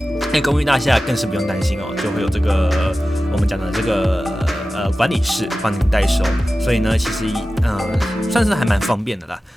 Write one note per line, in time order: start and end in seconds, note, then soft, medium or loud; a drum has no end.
0.00 0.89 A1 medium
0.00 5.77 F#3 medium
0.00 0.60 B3 medium
0.00 0.62 D4 medium
0.00 5.77 E4 medium
0.00 0.29 D5 medium
0.00 5.77 D5 medium
0.10 0.91 E4 medium
0.15 0.94 A4 medium
0.22 clap loud
0.22 shaker soft
0.29 shaker soft
0.51 kick loud
0.73 low woodblock medium
0.73 shaker medium
0.88 2.27 D2 medium
0.88 kick medium
0.95 clap medium
1.17 shaker medium
1.39 1.60 C5 medium
1.39 shaker soft
1.61 2.06 C5 medium
1.61 kick loud
1.61 shaker medium
1.98 clap medium
1.98 shaker soft
2.04 2.87 D4 medium
2.04 shaker medium
2.09 2.89 F#4 medium
2.14 2.92 A4 medium
2.27 3.40 D2 loud
2.27 kick loud
2.50 low woodblock medium
2.50 shaker medium
2.72 clap loud
2.86 kick medium
2.94 shaker medium
3.16 shaker soft
3.38 4.42 A1 loud
3.38 kick loud
3.38 shaker medium
3.74 clap medium
3.74 shaker soft
3.82 4.66 E4 medium
3.82 shaker medium
4.04 kick loud
4.26 low woodblock medium
4.26 shaker medium
4.41 5.39 D2 medium
4.41 kick loud
4.48 clap loud
4.70 shaker medium
4.85 kick medium
4.92 shaker soft
5.15 kick loud
5.15 shaker medium
5.29 low woodblock medium
5.37 5.75 C2 medium
5.51 clap loud
5.51 shaker soft
5.59 shaker medium
5.73 5.80 A1 medium
5.73 shaker soft
5.81 6.92 A1 loud
5.81 8.92 A3 medium
5.81 8.92 E4 medium
5.81 8.92 A4 loud
5.81 kick loud
6.02 6.26 E5 medium
6.02 low woodblock medium
6.02 shaker medium
6.08 6.89 B3 medium
6.25 clap loud
6.40 kick medium
6.47 6.71 D5 medium
6.47 shaker medium
6.69 shaker soft
6.91 7.96 E1 loud
6.91 kick loud
6.91 shaker medium
7.06 clap loud
7.28 shaker soft
7.35 low woodblock medium
7.35 shaker medium
7.57 kick loud
7.79 8.42 C5 medium
7.79 low woodblock medium
7.79 shaker medium
7.94 8.92 A1 medium
7.94 kick loud
8.01 8.84 F#3 medium
8.01 clap loud
8.23 shaker medium
8.38 kick medium
8.45 shaker soft
8.68 kick loud
8.68 shaker medium
8.82 clap loud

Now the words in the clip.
那公寓大厦更是不用担心哦，就会有这个我们讲的这个呃管理室帮您代收，所以呢，其实嗯、算是还蛮方便的啦。